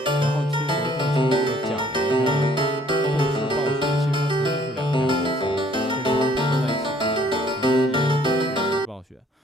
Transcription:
0.06 0.66 D3 medium
0.06 0.66 F4 medium
0.06 0.21 D5 loud
0.22 0.41 C5 medium
0.53 0.68 A#4 medium
0.69 0.84 F3 medium
0.69 1.29 E4 medium
0.69 0.88 A4 loud
0.85 1.00 E3 medium
1.00 1.15 D3 medium
1.00 1.19 F4 medium
1.16 1.31 C3 medium
1.31 1.51 A#2 medium
1.31 1.92 D4 medium
1.31 1.46 G4 medium
1.47 1.66 A4 medium
1.63 1.82 A2 medium
1.78 1.93 A#4 medium
1.95 2.10 A#2 medium
1.95 2.55 G4 medium
1.95 2.14 C5 loud
2.10 2.25 C3 medium
2.26 2.41 D3 medium
2.26 2.46 A#4 medium
2.42 2.57 A#2 medium
2.57 2.77 C#3 medium
2.57 2.76 E4 medium
2.57 2.77 A4 loud
2.89 3.04 E3 medium
2.89 3.80 C#4 medium
2.89 3.08 G4 loud
3.04 3.19 D3 medium
3.19 3.35 C#3 medium
3.19 3.39 A4 medium
3.35 3.51 A2 medium
3.50 3.66 A#2 medium
3.50 3.70 G4 medium
3.66 3.82 C#3 medium
3.82 4.43 D3 medium
3.82 4.02 D4 medium
3.82 4.02 F4 medium
4.14 4.44 F4 medium
4.14 4.29 A4 medium
4.30 4.45 G4 medium
4.45 4.65 E3 medium
4.45 5.07 F4 medium
4.77 4.93 D3 medium
4.93 5.09 C3 medium
5.09 5.29 F2 medium
5.09 5.25 F4 loud
5.09 5.71 A4 medium
5.25 5.45 E4 medium
5.41 5.61 G2 medium
5.58 5.73 D4 medium
5.74 5.93 A2 medium
5.74 5.93 C4 medium
5.74 5.89 C5 medium
5.90 6.05 A#4 medium
6.05 6.25 C3 medium
6.05 6.25 A3 medium
6.05 6.21 A4 medium
6.21 6.37 G4 medium
6.37 6.57 D3 medium
6.37 6.52 A#3 medium
6.37 6.56 F4 medium
6.52 6.72 C4 medium
6.68 6.88 A#2 medium
6.68 6.88 E4 medium
6.85 7.00 D4 medium
7.00 7.20 A2 medium
7.00 7.20 E4 loud
7.00 7.16 F4 medium
7.16 7.31 G4 medium
7.32 7.51 A#2 medium
7.32 7.51 D4 loud
7.32 7.47 A4 medium
7.47 7.62 F4 medium
7.63 7.82 C3 medium
7.63 7.82 C4 medium
7.63 7.82 G4 medium
7.94 8.13 D3 medium
7.94 8.13 A#3 medium
7.94 8.09 A#4 medium
8.10 8.25 A4 medium
8.25 8.44 E3 medium
8.25 8.44 C4 loud
8.25 8.40 G4 medium
8.41 8.56 E4 medium
8.56 8.76 G3 medium
8.56 8.76 A#3 medium
8.56 8.71 F4 medium
8.72 8.85 G4 medium

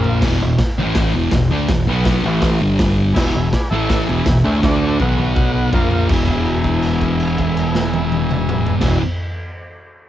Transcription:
0.00 0.20 A#1 medium
0.00 0.23 A#2 loud
0.00 0.23 F3 medium
0.00 0.24 A#3 loud
0.00 0.18 F4 medium
0.00 0.19 A#4 medium
0.00 0.19 F5 medium
0.04 floor tom loud
0.22 0.40 E1 medium
0.22 0.41 E2 medium
0.22 0.41 B2 loud
0.22 0.42 E3 loud
0.22 kick loud
0.22 snare loud
0.22 crash loud
0.42 0.58 E1 medium
0.42 0.57 E2 medium
0.42 0.57 B2 medium
0.59 kick loud
0.59 snare loud
0.59 open hi-hat medium
0.78 1.12 A1 loud
0.78 1.14 A2 medium
0.78 1.14 E3 medium
0.78 1.15 A3 loud
0.95 kick loud
0.95 snare loud
0.95 open hi-hat medium
1.14 1.31 E1 medium
1.14 1.32 E2 medium
1.14 1.32 B2 medium
1.14 1.33 E3 loud
1.31 1.49 E1 medium
1.31 1.48 E2 medium
1.31 1.48 B2 medium
1.31 kick loud
1.31 snare loud
1.31 open hi-hat medium
1.50 1.67 D2 loud
1.50 1.69 D3 medium
1.50 1.69 A3 loud
1.50 1.70 D4 loud
1.68 1.86 E1 medium
1.68 1.84 E2 medium
1.68 1.85 B2 medium
1.68 kick loud
1.68 snare loud
1.68 open hi-hat medium
1.87 2.22 B1 loud
1.87 2.24 B2 loud
1.87 2.24 F#3 medium
1.87 2.24 B3 medium
2.05 kick loud
2.05 snare loud
2.05 open hi-hat medium
2.24 2.59 A1 loud
2.24 2.60 A2 medium
2.24 2.61 E3 loud
2.24 2.61 A3 loud
2.42 kick loud
2.42 snare loud
2.42 open hi-hat medium
2.61 3.12 G1 medium
2.61 3.15 G2 medium
2.61 3.16 D3 loud
2.61 3.16 G3 loud
2.79 kick loud
2.79 snare loud
2.79 open hi-hat medium
3.13 3.33 E1 loud
3.13 3.34 E2 loud
3.13 3.30 G#4 loud
3.13 3.30 B4 medium
3.13 3.31 E5 loud
3.13 kick loud
3.13 snare loud
3.13 crash loud
3.17 3.34 B2 loud
3.17 3.35 E3 loud
3.31 3.52 E1 medium
3.31 3.50 E2 medium
3.31 3.48 G#4 medium
3.31 3.49 B4 medium
3.31 3.49 E5 medium
3.35 3.50 B2 medium
3.51 3.68 G#4 medium
3.51 3.68 B4 medium
3.51 3.69 D5 loud
3.51 kick loud
3.51 snare loud
3.51 open hi-hat medium
3.70 4.05 A1 medium
3.70 4.08 A2 loud
3.70 4.08 E3 loud
3.70 4.08 A3 loud
3.70 4.02 E4 loud
3.70 4.01 A4 medium
3.70 4.02 E5 loud
3.90 kick loud
3.90 snare loud
3.90 open hi-hat medium
4.06 4.26 E1 medium
4.06 4.26 E2 medium
4.06 4.27 B2 loud
4.06 4.27 E3 loud
4.06 4.38 E4 medium
4.06 4.38 G#4 medium
4.06 4.39 B4 loud
4.26 4.43 E1 medium
4.26 4.42 E2 medium
4.26 4.42 B2 medium
4.26 kick loud
4.26 snare loud
4.26 open hi-hat medium
4.44 4.61 D2 loud
4.44 4.62 D3 loud
4.44 4.62 A3 loud
4.44 4.63 D4 medium
4.44 4.60 E4 medium
4.44 4.60 G#4 medium
4.44 4.61 C#5 loud
4.63 4.97 D2 loud
4.63 4.99 D3 loud
4.63 5.00 A3 loud
4.63 4.79 D4 loud
4.63 5.00 D4 loud
4.63 4.79 A4 loud
4.63 4.79 D5 loud
4.63 kick loud
4.63 snare medium
4.82 4.97 D4 medium
4.82 4.98 A4 medium
4.82 4.98 D5 medium
4.99 5.69 B1 loud
4.99 5.73 B2 medium
4.99 5.73 F#3 loud
4.99 5.73 B3 loud
4.99 5.15 F#4 medium
4.99 5.15 B4 medium
4.99 5.16 F#5 loud
4.99 kick loud
4.99 high tom medium
5.16 5.33 F#4 medium
5.16 5.33 B4 medium
5.16 5.33 C#5 medium
5.16 high tom medium
5.35 5.51 F#4 medium
5.35 5.52 B4 medium
5.35 5.52 F#5 medium
5.35 kick loud
5.35 mid tom medium
5.53 5.70 F#4 loud
5.53 5.71 B4 loud
5.53 5.71 F#5 loud
5.73 6.08 A#1 loud
5.73 6.09 A#2 medium
5.73 6.10 F3 loud
5.73 6.10 A#3 medium
5.73 5.89 F4 loud
5.73 5.89 A#4 loud
5.73 5.90 F5 loud
5.73 kick loud
5.73 floor tom loud
5.91 6.07 F4 medium
5.91 6.07 A#4 medium
5.91 6.08 F5 medium
5.91 floor tom medium
6.09 8.73 E1 loud
6.09 8.79 E2 loud
6.09 8.81 B2 loud
6.09 kick loud
6.09 crash loud
6.13 8.84 E3 loud
6.13 8.75 G#4 medium
6.13 8.75 B4 medium
6.13 8.75 E5 loud
6.27 kick medium
6.27 crash medium
6.45 crash soft
6.64 kick medium
6.64 crash soft
6.82 crash medium
7.01 kick medium
7.01 crash soft
7.20 crash medium
7.38 kick medium
7.38 crash medium
7.57 crash medium
7.75 snare loud
7.94 high tom medium
8.12 high tom medium
8.31 mid tom loud
8.49 mid tom loud
8.67 floor tom loud
8.80 8.97 E1 medium
8.80 8.97 E2 loud
8.80 8.98 B2 loud
8.80 8.98 G#4 medium
8.80 8.98 B4 medium
8.80 kick loud
8.80 snare loud
8.80 crash loud
8.84 8.99 E3 loud
8.84 8.98 E5 loud

